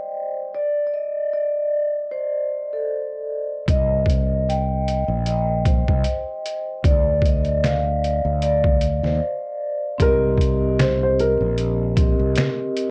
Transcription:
Already playing: C5 D5 D#5 G5
0.54 D5
0.87 D5
0.94 D#5
1.33 D5
2.11 C5
2.73 A4
3.68 C2 D#5, kick, closed hi-hat
4.06 kick, closed hi-hat
4.49 G5, closed hi-hat
4.88 closed hi-hat
5.08 A#1
5.26 D#5, closed hi-hat
5.65 C5, kick, closed hi-hat
5.88 C2, kick
6.04 closed hi-hat
6.46 closed hi-hat
6.84 D2 D5, kick, closed hi-hat
7.22 D#5, kick, closed hi-hat
7.45 closed hi-hat
7.64 F5, finger snap, snare, closed hi-hat
8.04 closed hi-hat
8.25 D2
8.42 D5, closed hi-hat
8.64 kick
8.81 closed hi-hat
9.03 D#2 C5, snare
9.98 C2 C4 G4 A#4, kick, closed hi-hat
10.03 D#5
10.38 kick, closed hi-hat
10.79 C5, finger snap, snare, closed hi-hat
11.03 C5
11.19 A#4, closed hi-hat
11.41 A#1
11.58 closed hi-hat
11.96 C4 G4 A#4, kick, closed hi-hat
12.01 D#5
12.19 C2
12.36 finger snap, snare, closed hi-hat
12.77 closed hi-hat

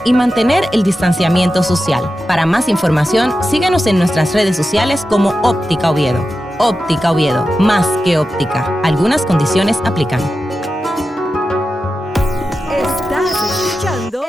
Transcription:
Already playing: C#2 G#2 C#3 B4 C#5 D#5 F#5
0.10 C#3 F#5, tabla ke
0.31 D#5, tabla te
0.48 C#5, tabla na, tabla ge
0.60 C#2
1.00 F#5, tabla ke
1.11 G#2
1.17 D#5, tabla te
1.35 G#2 C#5, tabla na, tabla ge
1.42 C#5
1.49 C#5
1.55 C#5
1.61 C#5
1.67 C#5, tabla tin, tabla ge
1.74 C#5
1.81 C#5
1.85 C#3, tabla na
1.94 tabla ke
2.04 tabla na, tabla ge
2.21 tabla te
2.34 C#3
2.38 tabla tin
2.55 D#4, tabla na
2.72 E4, tabla te
2.80 C#2, tabla te
2.89 tabla ke
2.98 tabla te
3.06 F#4, tabla te
3.15 tabla te
3.24 G#4, tabla ke
3.32 G#2, tabla te
3.40 F#4, tabla na, tabla ge
3.74 tabla tin, tabla ge
3.85 C#3
4.09 tabla na, tabla ge
4.25 tabla te
4.34 C#3, tabla ge
4.43 tabla tin
4.59 D#4
4.76 E4, tabla na, tabla ge
4.82 C#2
4.94 tabla te
5.11 F#4, tabla te
5.19 tabla te
5.28 G#4, tabla ke
5.33 G#2, tabla te
5.38 G#4
5.44 F#4, tabla na, tabla ge
5.78 tabla tin, tabla ge
5.83 C#3
5.96 tabla na
6.04 tabla ke
6.13 tabla na, tabla ge
6.30 C#3, tabla ge
6.47 tabla tin
6.64 D#4, tabla na
6.79 C#2 E4, tabla te
6.89 tabla te
6.98 tabla ke
7.06 tabla te
7.12 F#4, tabla te
7.23 tabla te
7.29 G#2 G#4, tabla ke
7.40 tabla te
7.46 A#4, tabla tin, tabla ge
7.64 G#4, tabla na
7.80 C#3 F#4, tabla na, tabla ge
8.30 C#3 A#4, tabla tin, tabla ge
8.49 G#4, tabla na
8.66 F#4, tabla na, tabla ge
8.78 C#2
9.16 A#4, tabla tin, tabla ge
9.26 G#2
9.33 G#4, tabla na
9.49 G#2 F#4, tabla na, tabla ge
9.83 tabla tin, tabla ge
9.98 C#3
10.17 tabla na, tabla ge
10.33 tabla te
10.41 tabla ge
10.48 C#3, tabla tin
10.67 D#4
10.83 E4, tabla te
10.91 tabla te
10.96 C#2, tabla ke
11.09 tabla te
11.17 F#4, tabla te
11.26 tabla te
11.34 G#4, tabla ke
11.42 G#2, tabla te
11.50 F#4, tabla na, tabla ge
11.84 tabla tin, tabla ge
11.95 C#3
12.17 tabla na, tabla ge
12.43 C#3
12.50 tabla tin
12.67 D#4
12.78 F#4
12.83 E4, tabla na, tabla ge
12.90 C#2
13.00 tabla te
13.17 F#4, tabla te
13.25 tabla te
13.33 G#4, tabla ke
13.39 G#2, tabla te
13.49 F#4, tabla na, tabla ge
13.82 tabla tin, tabla ge
13.87 C#3

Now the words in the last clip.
y mantener el distanciamiento social. Para más información, síguenos en nuestras redes sociales como Óptica Oviedo. Óptica Oviedo, más que óptica. Algunas condiciones aplican. Estás escuchando